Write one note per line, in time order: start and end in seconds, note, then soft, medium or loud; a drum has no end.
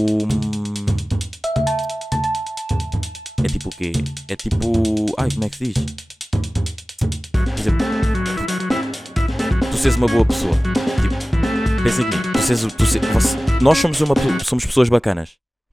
0.08 closed hi-hat soft
0.20 closed hi-hat soft
0.30 closed hi-hat medium
0.30 high conga medium
0.42 closed hi-hat soft
0.53 closed hi-hat soft
0.65 closed hi-hat soft
0.76 closed hi-hat medium
0.87 closed hi-hat soft
0.87 high conga medium
0.87 low conga medium
0.98 closed hi-hat soft
1.10 closed hi-hat soft
1.10 low conga medium
1.21 closed hi-hat medium
1.33 closed hi-hat soft
1.44 1.52 E5 medium
1.44 closed hi-hat soft
1.56 1.63 E5 medium
1.56 closed hi-hat soft
1.56 high conga medium
1.67 1.87 A5 medium
1.67 closed hi-hat medium
1.79 closed hi-hat soft
1.90 closed hi-hat soft
2.01 closed hi-hat soft
2.12 2.20 A5 medium
2.12 closed hi-hat medium
2.12 high conga medium
2.24 2.31 A5 medium
2.24 closed hi-hat soft
2.35 closed hi-hat soft
2.46 closed hi-hat soft
2.57 closed hi-hat medium
2.69 closed hi-hat soft
2.69 high conga medium
2.69 low conga medium
2.80 closed hi-hat soft
2.92 closed hi-hat soft
2.92 low conga medium
3.03 closed hi-hat medium
3.15 closed hi-hat soft
3.26 closed hi-hat soft
3.38 closed hi-hat soft
3.38 high conga medium
3.49 closed hi-hat medium
3.61 closed hi-hat soft
3.72 closed hi-hat soft
3.83 closed hi-hat soft
3.94 closed hi-hat medium
3.94 high conga medium
4.06 closed hi-hat soft
4.17 closed hi-hat soft
4.29 closed hi-hat soft
4.39 closed hi-hat medium
4.51 closed hi-hat soft
4.51 high conga medium
4.51 low conga medium
4.62 closed hi-hat soft
4.74 closed hi-hat soft
4.74 low conga medium
4.85 closed hi-hat medium
4.97 closed hi-hat soft
5.08 closed hi-hat soft
5.19 closed hi-hat soft
5.19 high conga medium
5.30 closed hi-hat medium
5.42 closed hi-hat soft
5.53 closed hi-hat soft
5.65 closed hi-hat soft
5.76 closed hi-hat medium
5.76 high conga medium
5.88 closed hi-hat soft
5.98 closed hi-hat soft
6.10 closed hi-hat soft
6.21 closed hi-hat medium
6.33 closed hi-hat soft
6.33 high conga medium
6.33 low conga loud
6.44 closed hi-hat soft
6.55 closed hi-hat soft
6.55 low conga medium
6.66 closed hi-hat medium
6.78 closed hi-hat soft
6.89 closed hi-hat soft
7.01 closed hi-hat soft
7.01 high conga medium
7.01 low conga medium
7.12 closed hi-hat medium
7.24 closed hi-hat soft
7.34 7.44 F#3 loud
7.34 kick loud
7.34 closed hi-hat medium
7.34 closed hi-hat soft
7.46 snare soft
7.46 closed hi-hat soft
7.57 closed hi-hat medium
7.69 7.80 E3 medium
7.69 kick medium
7.69 closed hi-hat soft
7.79 8.14 A3 medium
7.79 snare loud
7.79 closed hi-hat medium
7.79 closed hi-hat soft
7.92 snare soft
7.92 closed hi-hat soft
8.03 kick medium
8.03 closed hi-hat medium
8.15 8.36 F#3 medium
8.15 closed hi-hat soft
8.26 closed hi-hat soft
8.26 closed hi-hat medium
8.37 8.46 E4 medium
8.37 closed hi-hat soft
8.48 8.58 F#3 medium
8.48 closed hi-hat medium
8.60 8.69 F#3 medium
8.60 closed hi-hat soft
8.70 8.81 E4 medium
8.70 snare loud
8.70 closed hi-hat medium
8.70 closed hi-hat soft
8.83 closed hi-hat soft
8.94 closed hi-hat medium
9.06 closed hi-hat soft
9.16 9.26 E4 medium
9.16 kick loud
9.16 closed hi-hat medium
9.16 closed hi-hat soft
9.28 snare soft
9.28 closed hi-hat soft
9.39 9.49 A3 medium
9.39 snare medium
9.39 closed hi-hat medium
9.51 9.60 F#3 medium
9.51 kick medium
9.51 closed hi-hat soft
9.62 snare loud
9.62 closed hi-hat soft
9.62 closed hi-hat medium
9.74 snare soft
9.74 closed hi-hat soft
9.85 9.95 E4 medium
9.85 kick loud
9.85 closed hi-hat medium
9.97 closed hi-hat soft
10.08 10.17 C#4 medium
10.08 closed hi-hat soft
10.08 closed hi-hat medium
10.19 kick medium
10.19 closed hi-hat soft
10.29 snare loud
10.29 closed hi-hat medium
10.41 snare soft
10.41 closed hi-hat soft
10.52 kick medium
10.52 closed hi-hat medium
10.52 closed hi-hat soft
10.65 10.74 F#3 medium
10.65 closed hi-hat soft
10.75 snare loud
10.75 closed hi-hat medium
10.87 snare medium
10.87 closed hi-hat medium
10.87 closed hi-hat soft
10.98 11.08 F#3 loud
10.98 kick loud
10.98 closed hi-hat medium
10.98 closed hi-hat soft
11.10 snare soft
11.10 closed hi-hat soft
11.20 closed hi-hat medium
11.33 11.43 E3 medium
11.33 kick medium
11.33 closed hi-hat soft
11.43 11.77 A3 medium
11.43 snare loud
11.43 closed hi-hat medium
11.43 closed hi-hat soft
11.55 snare soft
11.55 closed hi-hat soft
11.66 kick medium
11.66 closed hi-hat medium
11.78 12.00 F#3 medium
11.78 closed hi-hat soft
11.88 closed hi-hat medium
11.88 closed hi-hat soft
12.01 12.10 E4 medium
12.01 closed hi-hat soft
12.11 12.22 F#3 medium
12.11 closed hi-hat medium
12.24 12.33 F#3 medium
12.24 closed hi-hat soft
12.34 12.44 E4 medium
12.34 snare loud
12.34 closed hi-hat medium
12.34 closed hi-hat soft
12.47 closed hi-hat soft
12.57 closed hi-hat medium
12.69 closed hi-hat soft
12.80 12.90 E4 medium
12.80 kick loud
12.80 closed hi-hat medium
12.80 closed hi-hat soft
12.91 snare soft
12.91 closed hi-hat soft
13.02 13.13 A3 medium
13.02 snare medium
13.02 closed hi-hat medium
13.14 13.24 F#3 medium
13.14 kick loud
13.14 closed hi-hat soft
13.24 snare loud
13.24 closed hi-hat medium
13.24 closed hi-hat soft
13.38 snare soft
13.38 closed hi-hat soft
13.47 13.58 E4 medium
13.47 kick medium
13.47 closed hi-hat medium
13.60 closed hi-hat soft
13.71 13.81 C#4 medium
13.71 closed hi-hat soft
13.83 closed hi-hat soft
13.94 closed hi-hat medium
14.06 closed hi-hat soft
14.16 snare loud
14.16 closed hi-hat medium
14.16 closed hi-hat soft
14.29 14.37 F#3 medium
14.29 closed hi-hat soft
14.39 closed hi-hat medium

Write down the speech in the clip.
hum, É tipo o quê? É tipo. Ai, como é que se diz? Por exemplo, tu, tu seres uma boa pessoa. Tipo, pensem comigo. Tu seres, tu se- você- nós somos, uma, somos pessoas bacanas.